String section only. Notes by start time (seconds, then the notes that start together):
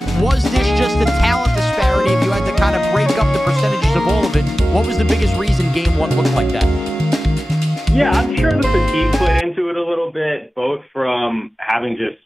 Already playing: C#3 G#3 A#3 F#5
0.55 D#3 C#4 D#4 F5
4.58 F#3
8.38 C3 F#3 A#3